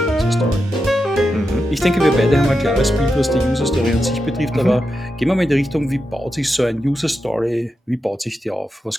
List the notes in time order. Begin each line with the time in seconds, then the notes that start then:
Already playing: G#2 A#4
0.08 D#4, kick, ride
0.19 A#2 F4, ride
0.39 F3 A#3 D#4 G#4 C5
0.51 G2, hi-hat pedal, ride
0.72 G3 C4 F4 A#4 C#5, snare, ride
0.84 G#2 C#5, hi-hat pedal, ride
1.05 G4
1.15 F2 F3 A#3 D#4 G#4 C5, ride
1.47 C#2 D#3 G#3 C#4 G4 A#4, ride
1.79 C2 F4, hi-hat pedal, ride
2.00 D#3 G#3 C#4 G4 A#4, snare, ride
2.12 A#1 F3 A#3 D#4 G#4 C5, snare, ride
2.32 F4, kick
2.44 G1 C#4, hi-hat pedal, ride
2.65 A#3
2.75 G#1 G3 G#3 C4 F4 A#4 C#5, hi-hat pedal, ride
2.96 A#3, ride
3.08 C#2 C4, ride
3.28 G3 C4 F4 A#4 C#5
3.40 D#2, hi-hat pedal, ride
3.60 D#3 G#3 C#4 G4 A#4
3.72 F2, snare
3.80 A#2, snare
3.87 A#3
3.92 A#1 C#4, kick, crash
3.99 G#4
4.05 C5
4.36 D#5
4.44 G#5
4.52 C6
4.61 D#6
4.71 G#6
4.82 C7
4.93 D#7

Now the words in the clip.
User Story. Mhm. Ich denke, wir beide haben ein klares Bild, was die User Story an sich betrifft, mhm. aber gehen wir mal in die Richtung, wie baut sich so ein User Story, wie baut sich die auf? Was